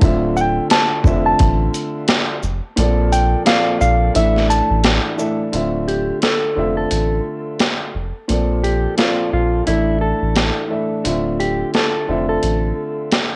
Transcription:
0.01 D1 D3 A3 C4 F4 E5, kick, closed hi-hat
0.36 G5, shaker
0.70 A5, snare, closed hi-hat
1.04 F1 D3 A3 C4 F4 E5, kick, shaker
1.26 A5
1.39 A1, kick, closed hi-hat
1.74 closed hi-hat, shaker
2.08 snare, closed hi-hat
2.43 F1, shaker
2.76 A#1 A#2 F3 C4 A4 D5, closed hi-hat
3.12 G5, closed hi-hat, shaker
3.45 A#2 F3 C4 A4 D5 F5, snare, closed hi-hat
3.81 A#1 F5, shaker
4.14 A1 A2 E3 D4 A4 E5, closed hi-hat
4.36 snare
4.50 A5, closed hi-hat, shaker
4.70 A1
4.84 snare, closed hi-hat
5.16 A2 E3 D4 A4 E5, shaker
5.52 D1 D3 A3 C4 F4 E5, closed hi-hat
5.88 G4, closed hi-hat
6.22 A4, snare, closed hi-hat
6.56 F1 D3 A3 C4 F4 E5
6.77 A4
6.91 A1, closed hi-hat
7.60 snare, closed hi-hat
7.95 F1
8.28 A#1 A#2 F3 C4 A4 D5, closed hi-hat
8.64 G4, closed hi-hat
8.97 A#2 F3 C4 F4 A4 D5, snare, closed hi-hat
9.33 A#1 F4
9.66 A1 A2 E3 D4 E4 A4 E5, closed hi-hat
10.01 A4
10.22 A1
10.36 snare, closed hi-hat
10.68 A2 E3 D4 A4 E5
11.04 D1 D3 A3 C4 F4 E5, closed hi-hat
11.40 G4, closed hi-hat
11.74 A4, snare, closed hi-hat
12.07 F1 D3 A3 C4 F4 E5
12.29 A4
12.43 A1, closed hi-hat
13.11 snare, closed hi-hat

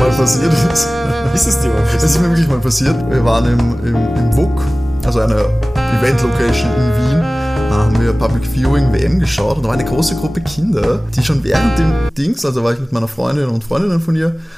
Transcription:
Already playing: A#1 C#3 D#3 G#3
0.00 C4 F4
0.19 cajon slap
0.33 A#3, cajon slap
0.56 cajon bass, cajon slap
0.70 C#2, cajon slap
0.91 cajon slap
1.06 cajon slap
1.27 cajon bass
1.42 C2 A#3, cajon slap
1.63 cajon slap
1.77 cajon bass
2.01 cajon slap
2.14 A1, cajon slap
2.35 cajon slap
2.50 cajon bass
2.73 cajon slap
2.86 A#1 D#3 G#3 C4 F4, cajon bass
2.93 C#4
3.07 cajon slap
3.22 cajon slap
3.45 cajon bass
3.58 C#2, cajon slap
3.80 cajon slap
3.82 cajon slap
3.94 D#3 G#3 C#4 F4, cajon slap
4.16 cajon bass
4.31 C2, cajon slap
4.53 cajon slap
4.67 cajon bass
4.90 cajon slap
5.03 A1 F5, cajon slap
5.25 C#5, cajon slap
5.39 C5, cajon slap
5.61 G#4, cajon slap
5.76 A#1 C4, cajon bass
6.12 A#3, cajon slap
6.34 cajon bass, cajon slap
6.47 C#2 D#3 G#3 C#4 F4, cajon slap
6.69 cajon slap
6.85 cajon slap
7.06 cajon bass
7.20 C2 C4, cajon slap
7.56 D#3 G#3 C4 G#4, cajon bass
7.80 cajon slap
7.93 A#1, cajon slap
8.14 cajon slap
8.29 cajon bass
8.52 cajon slap
8.64 B1 D#3 G#3 C#4 F4, cajon bass
8.87 cajon slap
9.01 cajon slap
9.24 cajon bass
9.37 F#1, cajon slap
9.59 cajon slap
9.73 D#3 G#3 C#4 F4, cajon slap
9.96 cajon slap
10.09 A1, cajon slap
10.31 cajon slap
10.46 cajon bass
10.69 cajon slap
10.82 A1, cajon slap
11.04 cajon slap
11.18 cajon bass
11.41 cajon slap
11.53 A#1 D#3 G#3 C4 F4, cajon bass
11.61 C#3
11.90 A#3, cajon slap

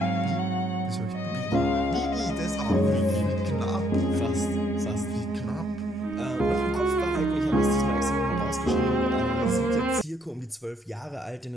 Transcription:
Already playing: G#2 F#3 C4 D#4 F#4
0.01 F5
0.39 F#5
1.15 D#5
1.52 C#2 G#3 C#4 F4 F5
1.93 F#5
2.04 F5
2.12 D#5
2.20 F5
2.30 D#5
2.69 F#2 G#3 D#4 G#4 C#5
3.09 C5
3.51 A#4
3.92 F2 G#3 C#4 G#4
6.01 D#4
6.39 C#2 G#3 F4 G#4
6.77 F#4
6.98 F4
7.15 F3 D#4
7.52 C#2 G#3 C#4 F4 G#4
7.93 A#4
8.30 F3 G#4
8.66 D#2 G#3 C4 F#4 G#4 C5
9.42 F#3 A#3
9.79 C4
9.98 G#3

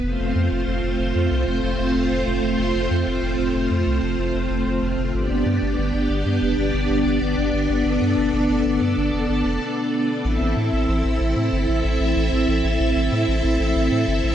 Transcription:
0.03 F1 A3 C4 F4 C5
0.20 F1
0.35 F2
0.51 F1
0.67 F1
0.83 F1
0.99 F1
1.15 F2
1.31 C2
1.47 F1
1.63 F1
1.79 F1
1.95 F1
2.11 F1
2.27 F1
2.43 F1
2.59 F1
2.75 F1
2.91 F2
3.07 F1
3.23 F1
3.39 F1
3.55 F1
3.71 F2
3.87 C2
4.03 F1
4.18 F1
4.34 F1
4.50 F1
4.66 F1
4.82 F1
4.98 F1
5.14 G1 B3 D4 G4 D5
5.30 G1
5.46 G2
5.62 G1
5.78 G1
5.94 G1
6.10 G1
6.26 G2
6.42 F1
6.58 G1
6.74 G1
6.90 G1
7.06 G1
7.22 G1
7.38 G1
7.54 G1
7.70 G1 A4
7.86 G1
8.02 G2
8.18 G1
8.34 G1
8.50 G1
8.66 G1
8.82 G2
8.98 G1
9.13 F1
9.29 G1
9.45 F1
10.25 A1 C4 E4 A4 E5
10.41 A1
10.57 A2
10.73 A1
10.89 A1
11.05 A1
11.21 A1
11.37 A2
11.53 G1
11.69 A1
11.85 A1
12.01 A1
12.17 A1
12.32 A1
12.48 A1
12.64 A1
12.80 A1
12.96 A1
13.12 A2
13.28 A1
13.44 A1
13.60 A1
13.76 A1
13.92 A2
14.08 G1
14.24 A1

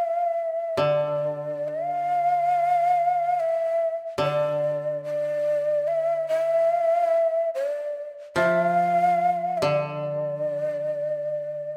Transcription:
Already playing: E5
0.77 D3 D5
1.68 F5
3.40 E5
4.18 D3
4.23 D5
5.04 D5
5.88 E5
6.28 E5
7.55 D5
8.36 F3 E5
8.64 F5
9.57 E5
9.62 D3 D5

